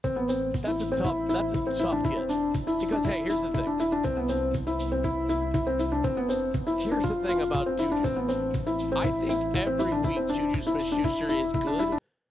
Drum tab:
SH |x-x-xxx-x-x-x-x-|x-x-xxx-x-x-x-x-|x-x-xxx-x-x-x-x-|x-x-xxx-x-xxx-x-|
BD |o---o---o---o---|o---o---o---o---|o---o---o---o---|o---o---o---o---|

SH |x-x-xxx-x-x-x-x-|x-x-xxx-x-x-x-x-|
BD |o---o---o---o---|o---o---o---o---|